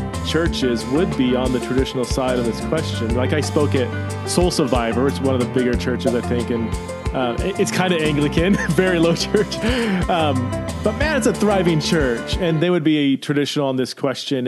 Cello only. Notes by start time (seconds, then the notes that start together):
0.13 E2
0.46 D2
0.95 D2
1.28 D2
2.27 C2
2.60 D2
2.76 G2
3.10 G2
3.59 G2
3.92 G2
4.91 F2
5.24 G2
5.40 B2
5.73 F2
6.23 F2
6.56 F2
7.55 A2
8.04 C2
8.38 C2
8.87 C2
9.19 C2
10.19 G2
10.52 C2
10.68 E2
11.01 D2
11.51 D2
11.83 D2